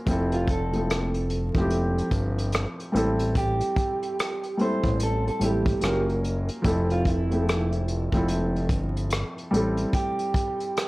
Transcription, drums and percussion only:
0.07 kick loud
0.07 closed hi-hat medium
0.32 closed hi-hat medium
0.48 kick medium
0.48 closed hi-hat medium
0.73 closed hi-hat soft
0.90 cross-stick medium
0.90 closed hi-hat medium
1.14 closed hi-hat soft
1.30 closed hi-hat medium
1.55 kick medium
1.55 closed hi-hat soft
1.70 closed hi-hat medium
1.98 closed hi-hat soft
2.11 kick medium
2.11 closed hi-hat medium
2.38 closed hi-hat medium
2.52 cross-stick loud
2.52 closed hi-hat medium
2.80 closed hi-hat soft
2.95 closed hi-hat medium
3.19 closed hi-hat medium
3.35 kick loud
3.35 closed hi-hat medium
3.61 closed hi-hat medium
3.76 kick medium
3.76 closed hi-hat medium
4.03 closed hi-hat soft
4.19 cross-stick loud
4.19 closed hi-hat medium
4.43 closed hi-hat soft
4.59 closed hi-hat medium
4.84 kick medium
4.84 closed hi-hat soft
5.00 closed hi-hat medium
5.27 closed hi-hat soft
5.41 closed hi-hat medium
5.66 kick medium
5.66 closed hi-hat medium
5.81 cross-stick medium
5.81 closed hi-hat medium
6.09 closed hi-hat soft
6.24 closed hi-hat medium
6.49 closed hi-hat soft
6.64 kick loud
6.64 closed hi-hat medium
6.90 closed hi-hat soft
7.05 kick medium
7.05 closed hi-hat medium
7.31 closed hi-hat soft
7.49 cross-stick loud
7.49 closed hi-hat medium
7.72 closed hi-hat soft
7.88 closed hi-hat medium
8.12 kick medium
8.12 closed hi-hat soft
8.28 closed hi-hat medium
8.56 closed hi-hat soft
8.69 kick medium
8.69 closed hi-hat medium
8.97 closed hi-hat soft
9.10 cross-stick loud
9.10 closed hi-hat medium
9.38 closed hi-hat soft
9.54 closed hi-hat medium
9.77 closed hi-hat medium
9.93 kick loud
9.93 closed hi-hat medium
10.19 closed hi-hat soft
10.34 kick loud
10.34 closed hi-hat medium
10.60 closed hi-hat soft
10.77 cross-stick loud
10.77 closed hi-hat medium

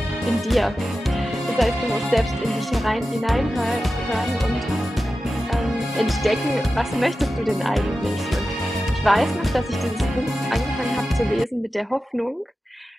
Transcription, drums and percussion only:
0.22 open hi-hat medium
0.22 low conga medium
0.38 closed hi-hat soft
0.49 kick loud
0.49 snare loud
0.49 clap loud
0.49 closed hi-hat medium
0.49 high conga medium
0.78 open hi-hat medium
0.78 high conga medium
0.91 closed hi-hat soft
0.91 high conga medium
1.05 kick loud
1.05 closed hi-hat medium
1.05 muted conga medium
1.33 open hi-hat medium
1.33 muted conga medium
1.48 closed hi-hat soft
1.61 kick loud
1.61 snare loud
1.61 clap loud
1.61 closed hi-hat medium
1.61 high conga medium
1.88 open hi-hat medium
2.05 closed hi-hat soft
2.17 kick loud
2.17 closed hi-hat medium
2.17 muted conga medium
2.17 low conga medium
2.45 open hi-hat medium
2.45 low conga medium
2.60 closed hi-hat soft
2.72 kick medium
2.72 snare loud
2.72 clap medium
2.72 closed hi-hat medium
2.72 high conga medium
3.02 open hi-hat medium
3.02 high conga medium
3.15 closed hi-hat soft
3.15 high conga medium
3.29 kick loud
3.29 closed hi-hat medium
3.29 muted conga medium
3.56 open hi-hat medium
3.56 muted conga medium
3.71 closed hi-hat medium
3.84 kick loud
3.84 snare loud
3.84 clap medium
3.84 closed hi-hat medium
3.84 high conga medium
4.12 open hi-hat medium
4.28 closed hi-hat medium
4.40 kick loud
4.40 closed hi-hat medium
4.40 muted conga medium
4.40 low conga medium
4.68 open hi-hat medium
4.68 muted conga soft
4.68 low conga medium
4.84 closed hi-hat soft
4.96 kick loud
4.96 snare loud
4.96 clap medium
4.96 closed hi-hat medium
4.96 high conga medium
5.25 open hi-hat medium
5.25 high conga medium
5.39 closed hi-hat soft
5.39 high conga medium
5.53 kick loud
5.53 closed hi-hat medium
5.53 muted conga medium
5.80 open hi-hat medium
5.80 muted conga medium
5.96 closed hi-hat soft
6.08 kick loud
6.08 snare loud
6.08 clap medium
6.08 closed hi-hat medium
6.08 high conga medium
6.36 open hi-hat medium
6.52 closed hi-hat soft
6.65 kick loud
6.65 closed hi-hat medium
6.65 muted conga medium
6.65 low conga medium
6.91 open hi-hat medium
6.91 low conga medium
7.07 closed hi-hat soft
7.20 kick loud
7.20 snare loud
7.20 clap medium
7.20 closed hi-hat medium
7.20 high conga medium
7.48 open hi-hat medium
7.48 high conga medium
7.62 closed hi-hat soft
7.62 high conga medium
7.75 kick loud
7.75 closed hi-hat medium
7.75 muted conga medium
8.03 open hi-hat medium
8.03 muted conga medium
8.19 closed hi-hat soft
8.31 kick loud
8.31 snare loud
8.31 clap medium
8.31 closed hi-hat medium
8.31 high conga medium
8.59 open hi-hat medium
8.75 closed hi-hat medium
8.87 kick loud
8.87 closed hi-hat medium
8.87 muted conga medium
8.87 low conga medium
9.14 open hi-hat medium
9.14 muted conga soft
9.14 low conga medium
9.32 closed hi-hat soft
9.43 kick medium
9.43 snare loud
9.43 closed hi-hat medium
9.43 high conga medium
9.47 clap medium
9.73 open hi-hat medium
9.73 high conga medium
9.86 closed hi-hat soft
9.86 high conga medium
10.00 kick loud
10.00 closed hi-hat medium
10.00 muted conga medium
10.27 open hi-hat medium
10.27 muted conga medium
10.42 closed hi-hat medium
10.54 kick loud
10.54 snare loud
10.54 clap medium
10.54 closed hi-hat medium
10.54 high conga medium
10.83 open hi-hat medium
10.98 closed hi-hat soft
11.10 kick loud
11.10 closed hi-hat medium
11.10 muted conga medium
11.10 low conga medium
11.39 open hi-hat medium
11.39 muted conga soft
11.39 low conga medium

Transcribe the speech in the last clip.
in dir. Das heißt, du musst selbst in dich herein hineinhören und ähm, entdecken, was möchtest du denn eigentlich? Und ich weiß noch, dass ich dieses Buch angefangen habe zu lesen mit der Hoffnung,